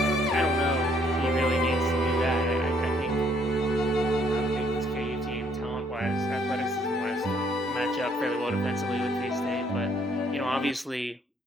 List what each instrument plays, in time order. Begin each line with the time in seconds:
Already playing: cello D2, viola F#4, violin D5 D6
0.33 cello E2, violin G4 G5, viola G4
0.84 violin A5
0.95 violin G5
1.04 violin F#5
1.15 violin G5
1.23 violin C5 C6
1.69 violin B4 B5
2.62 violin A4 A5
3.09 cello D2, violin F#4 F#5, viola A4
5.99 cello G2, viola B3, violin G4 G5
6.43 viola B3
6.83 viola B3, violin A4 A5
7.23 cello F#2, viola D4, violin B4 B5
7.66 viola D4
8.05 viola D4, violin A4 A5
8.47 cello G2, viola B3, violin G4 G5
8.91 viola B3
9.29 viola B3, violin E4 E5
9.69 cello G2, viola B3, violin D4 D5
10.08 viola B3
10.47 viola B3, violin G4 G5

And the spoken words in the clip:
I don't know if he really needs to do that. I, I, I think. You know, I would think this KU team, talent-wise, athleticism-wise, can match up fairly well defensively with K State. But you know, obviously,